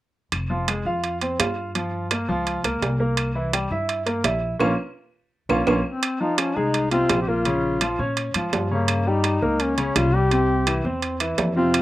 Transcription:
0.32 0.82 F1 medium
0.32 high timbale medium
0.32 claves medium
0.50 0.65 F3 medium
0.50 0.65 F4 medium
0.68 0.83 G#3 medium
0.68 0.83 G#4 medium
0.68 high timbale medium
0.68 low timbale medium
0.68 claves medium
0.85 1.35 F2 medium
0.85 1.15 F4 medium
0.85 1.15 F5 medium
1.04 high timbale medium
1.21 1.36 C4 medium
1.21 1.36 C5 medium
1.21 high timbale medium
1.39 2.23 G2 medium
1.39 1.69 F4 medium
1.39 1.69 F5 medium
1.39 high timbale medium
1.39 low timbale medium
1.39 claves medium
1.75 2.04 F3 medium
1.75 2.05 F4 medium
1.75 high timbale medium
2.11 2.25 A#3 medium
2.11 2.26 A#4 medium
2.11 high timbale medium
2.11 low timbale medium
2.11 claves medium
2.28 2.62 C#2 medium
2.28 2.58 F3 medium
2.28 2.58 F4 medium
2.47 high timbale medium
2.63 2.80 C#2 medium
2.63 2.94 A#3 medium
2.63 2.94 A#4 medium
2.63 high timbale medium
2.63 claves medium
2.82 3.65 C2 medium
2.82 high timbale medium
2.82 low timbale medium
3.00 3.29 A#3 medium
3.00 3.29 A#4 medium
3.17 high timbale medium
3.17 claves medium
3.35 3.50 E3 medium
3.35 3.50 E4 medium
3.53 3.68 G3 medium
3.53 3.68 G4 medium
3.53 high timbale medium
3.53 low timbale medium
3.53 claves medium
3.71 4.21 G2 medium
3.71 4.00 E4 medium
3.71 4.01 E5 medium
3.89 high timbale medium
4.06 4.21 A#3 medium
4.06 4.21 A#4 medium
4.06 high timbale medium
4.24 4.58 A#1 medium
4.24 4.54 E4 medium
4.24 4.54 E5 medium
4.24 high timbale medium
4.24 low timbale medium
4.24 claves medium
4.59 4.73 A#1 medium
4.59 4.71 A#3 medium
4.59 4.71 C#4 medium
4.59 4.71 F4 medium
4.59 high timbale medium
4.59 claves medium
5.49 5.63 A#1 medium
5.49 5.61 A#3 medium
5.49 5.61 C#4 medium
5.49 5.61 F4 medium
5.49 high timbale medium
5.49 claves medium
5.67 5.80 A#1 medium
5.67 5.79 A#3 medium
5.67 5.79 C#4 medium
5.67 5.79 F4 medium
5.67 high timbale medium
5.67 claves medium
5.85 6.19 C4 medium
6.03 high timbale medium
6.03 claves medium
6.20 6.50 F3 medium
6.20 6.39 D#4 medium
6.20 6.50 F4 medium
6.38 6.57 C#4 medium
6.38 high timbale medium
6.38 low timbale medium
6.38 claves medium
6.56 7.06 C2 medium
6.56 6.86 G#3 medium
6.56 6.90 D#4 medium
6.56 6.86 G#4 medium
6.74 high timbale medium
6.91 7.21 C3 medium
6.91 7.21 C4 medium
6.91 7.18 F4 loud
6.91 high timbale medium
7.09 7.94 A#1 medium
7.09 high timbale medium
7.09 low timbale medium
7.09 claves medium
7.22 7.29 G4 medium
7.28 7.43 A#3 medium
7.28 7.99 F4 medium
7.28 7.43 A#4 medium
7.45 7.75 C#3 medium
7.45 7.75 C#4 medium
7.45 high timbale medium
7.81 7.96 F3 medium
7.81 7.96 F4 medium
7.81 high timbale medium
7.81 low timbale soft
7.81 claves medium
7.99 8.32 A#2 medium
7.99 8.29 C#4 medium
7.99 8.29 C#5 medium
8.17 high timbale medium
8.34 8.52 G#2 medium
8.34 8.65 F3 medium
8.34 8.65 F4 medium
8.34 high timbale medium
8.34 claves medium
8.52 9.36 G2 medium
8.52 high timbale medium
8.52 low timbale medium
8.71 9.00 C#3 medium
8.71 9.10 A#3 medium
8.71 9.01 C#4 medium
8.88 high timbale medium
8.88 claves medium
9.07 9.36 G3 medium
9.07 9.63 D#4 medium
9.07 9.36 G4 medium
9.24 high timbale medium
9.24 low timbale medium
9.24 claves medium
9.42 9.92 C#2 medium
9.42 9.71 A#3 medium
9.42 9.72 A#4 medium
9.60 9.98 C#4 medium
9.60 high timbale medium
9.78 10.07 C#3 medium
9.78 10.07 C#4 medium
9.78 high timbale medium
9.96 10.79 C2 medium
9.96 10.16 F4 loud
9.96 high timbale medium
9.96 low timbale medium
9.96 claves medium
10.14 10.28 G3 medium
10.14 10.29 G4 medium
10.14 10.85 G4 medium
10.31 10.60 C3 medium
10.31 10.61 C4 medium
10.31 high timbale medium
10.67 10.82 E3 medium
10.67 10.82 E4 medium
10.67 high timbale medium
10.67 low timbale medium
10.67 claves medium
10.84 11.35 E2 medium
10.84 11.14 C4 medium
10.84 11.14 C5 medium
11.02 high timbale medium
11.20 11.50 E3 medium
11.20 11.50 E4 medium
11.20 high timbale medium
11.20 claves medium
11.38 11.81 F2 medium
11.38 high timbale medium
11.38 low timbale medium
11.57 11.81 C3 medium
11.57 11.81 C4 medium
11.57 11.81 F4 medium
11.74 high timbale medium
11.74 claves medium

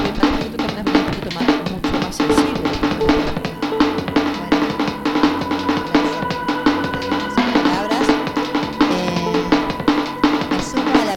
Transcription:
0.05 0.75 D2 loud
0.05 kick loud
0.05 closed hi-hat medium
0.15 closed hi-hat soft
0.23 snare loud
0.23 closed hi-hat medium
0.33 snare soft
0.41 kick loud
0.41 closed hi-hat medium
0.59 snare soft
0.59 closed hi-hat medium
0.69 kick loud
0.69 closed hi-hat medium
0.77 0.93 B1 loud
0.87 snare soft
0.87 closed hi-hat medium
0.95 1.47 F#1 medium
0.95 snare loud
0.95 closed hi-hat medium
1.13 kick loud
1.13 closed hi-hat medium
1.22 kick medium
1.31 closed hi-hat medium
1.40 snare soft
1.48 snare loud
1.48 closed hi-hat medium
1.66 1.85 A1 loud
1.66 kick loud
1.66 closed hi-hat medium
1.84 1.95 F#1 medium
1.84 snare soft
1.84 closed hi-hat medium
1.93 2.01 D2 loud
1.93 snare soft
2.02 11.11 B4 medium
2.02 11.11 B5 medium
2.02 kick loud
2.02 closed hi-hat medium
2.19 2.36 F#1 loud
2.19 snare medium
2.19 closed hi-hat medium
2.29 2.51 A4 medium
2.29 snare medium
2.37 2.92 F#2 medium
2.37 snare loud
2.37 closed hi-hat medium
2.55 kick loud
2.55 closed hi-hat medium
2.65 snare medium
2.73 closed hi-hat medium
2.83 snare medium
2.91 3.61 A1 loud
2.91 kick medium
2.91 closed hi-hat medium
3.01 3.22 A4 medium
3.01 closed hi-hat soft
3.09 snare loud
3.09 closed hi-hat medium
3.19 snare soft
3.27 closed hi-hat medium
3.37 kick loud
3.45 kick loud
3.45 closed hi-hat medium
3.62 3.79 F#1 loud
3.62 snare soft
3.62 closed hi-hat medium
3.72 3.98 A4 medium
3.80 4.33 F#2 medium
3.80 snare loud
3.80 closed hi-hat medium
3.98 kick loud
3.98 closed hi-hat medium
4.08 kick loud
4.16 snare loud
4.16 closed hi-hat medium
4.26 snare soft
4.34 5.04 C#2 loud
4.34 closed hi-hat medium
4.52 snare loud
4.52 closed hi-hat medium
4.62 snare medium
4.70 kick medium
4.70 closed hi-hat medium
4.79 snare medium
4.87 kick loud
4.87 closed hi-hat medium
5.05 5.22 F#1 loud
5.05 snare medium
5.05 closed hi-hat medium
5.15 snare medium
5.23 5.78 F#2 medium
5.23 snare loud
5.23 closed hi-hat medium
5.41 kick medium
5.41 closed hi-hat medium
5.51 snare medium
5.59 closed hi-hat medium
5.69 snare medium
5.77 6.47 A1 loud
5.77 kick loud
5.77 closed hi-hat medium
5.87 closed hi-hat soft
5.95 snare loud
5.95 closed hi-hat medium
6.04 snare soft
6.13 closed hi-hat medium
6.22 kick loud
6.30 kick loud
6.30 closed hi-hat medium
6.48 6.64 F#1 loud
6.48 snare soft
6.48 closed hi-hat medium
6.66 7.18 F#2 medium
6.66 snare loud
6.66 closed hi-hat medium
6.84 kick loud
6.84 closed hi-hat medium
6.94 kick loud
7.02 closed hi-hat medium
7.12 snare soft
7.20 7.72 C#2 loud
7.20 closed hi-hat medium
7.38 snare loud
7.38 closed hi-hat medium
7.47 snare medium
7.55 snare loud
7.55 closed hi-hat medium
7.65 snare loud
7.65 closed hi-hat medium
7.73 kick loud
7.73 closed hi-hat medium
7.91 8.07 B1 loud
7.91 snare medium
7.91 closed hi-hat medium
8.01 8.22 A4 medium
8.01 snare medium
8.09 8.64 F#1 medium
8.09 snare loud
8.09 closed hi-hat medium
8.27 kick loud
8.27 closed hi-hat medium
8.37 snare medium
8.45 closed hi-hat medium
8.55 snare medium
8.63 9.33 D2 loud
8.63 kick medium
8.63 closed hi-hat medium
8.73 closed hi-hat soft
8.81 snare loud
8.81 closed hi-hat medium
8.90 snare soft
8.99 closed hi-hat medium
9.08 kick loud
9.16 kick loud
9.16 closed hi-hat medium
9.26 9.31 A4 medium
9.34 9.50 B1 loud
9.34 9.40 A4 medium
9.34 snare soft
9.34 closed hi-hat medium
9.52 10.04 F#1 medium
9.52 snare loud
9.52 closed hi-hat medium
9.70 kick loud
9.70 closed hi-hat medium
9.80 kick loud
9.88 snare loud
9.88 closed hi-hat medium
9.98 snare medium
10.05 10.76 F#1 loud
10.05 closed hi-hat medium
10.23 snare loud
10.23 closed hi-hat medium
10.33 snare medium
10.41 kick medium
10.41 closed hi-hat medium
10.51 snare medium
10.59 kick loud
10.59 closed hi-hat medium
10.77 10.93 B1 loud
10.77 snare medium
10.77 closed hi-hat medium
10.87 snare soft
10.95 11.11 F#1 medium
10.95 snare loud
10.95 closed hi-hat medium

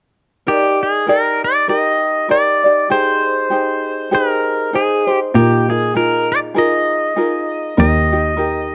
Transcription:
0.47 1.08 D#4 medium
0.47 0.84 G4 medium
0.47 1.05 A#4 medium
0.47 1.08 D5 medium
0.83 1.10 G#4 medium
1.07 1.68 D#4 soft
1.07 1.69 G4 soft
1.07 1.67 A#4 soft
1.07 1.41 A#4 medium
1.07 1.68 D5 medium
1.44 1.69 D5 medium
1.68 2.29 D#4 medium
1.68 2.29 G4 medium
1.68 2.27 A#4 medium
1.68 2.31 D#5 medium
2.29 2.65 D#4 soft
2.29 2.64 G4 soft
2.29 2.64 A#4 soft
2.29 2.63 D5 medium
2.29 2.91 D5 medium
2.64 2.89 D#4 soft
2.64 2.89 G4 soft
2.64 2.91 D5 soft
2.90 3.51 D#4 medium
2.90 3.49 G4 medium
2.90 3.52 G#4 medium
2.90 3.51 C5 medium
2.90 4.17 C5 medium
3.50 4.11 D#4 medium
3.50 4.10 G4 medium
3.50 4.12 G#4 medium
3.50 4.11 C5 soft
4.11 4.73 D#4 medium
4.11 4.73 G4 medium
4.11 4.74 G#4 medium
4.11 4.76 A#4 medium
4.11 4.73 C5 medium
4.73 5.08 D#4 medium
4.73 5.07 G#4 medium
4.73 5.19 G#4 medium
4.73 5.06 C5 medium
5.07 5.33 D#4 soft
5.07 5.34 G#4 soft
5.07 5.34 C5 soft
5.34 7.74 A#2 medium
5.34 5.69 D#4 medium
5.34 5.68 F4 medium
5.34 5.71 G4 medium
5.34 5.67 A#4 medium
5.68 5.94 D#4 soft
5.68 5.94 F4 soft
5.68 5.96 G#4 medium
5.68 5.94 A#4 soft
5.94 6.55 D#4 medium
5.94 6.55 F4 medium
5.94 6.53 G#4 soft
5.94 6.56 A#4 medium
5.94 6.32 A#4 medium
6.32 6.39 D5 medium
6.54 7.16 D#4 medium
6.54 7.16 F4 medium
6.54 7.15 G#4 medium
6.54 7.17 A#4 medium
6.54 7.79 D#5 medium
7.16 7.77 D#4 medium
7.16 7.78 F4 medium
7.16 7.77 G#4 medium
7.16 7.77 A#4 medium
7.77 8.74 D#2 medium
7.77 8.12 D#4 medium
7.77 8.11 G4 medium
7.77 8.12 A#4 medium
7.77 8.74 D#5 medium
8.12 8.36 D#4 soft
8.12 8.36 G4 soft
8.37 8.74 D#4 medium
8.37 8.74 G4 soft
8.37 8.74 A#4 soft

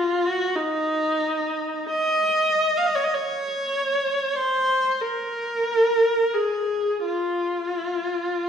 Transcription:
0.00 0.23 F4 medium
0.26 0.56 F#4 medium
0.56 1.90 D#4 medium
1.90 2.76 D#5 medium
2.77 2.86 F5 medium
2.86 2.95 D#5 medium
2.95 3.04 C#5 medium
3.04 3.13 D#5 medium
3.14 4.35 C#5 medium
4.36 5.00 C5 medium
5.01 6.33 A#4 medium
6.33 7.05 G#4 medium
7.06 8.48 F4 medium

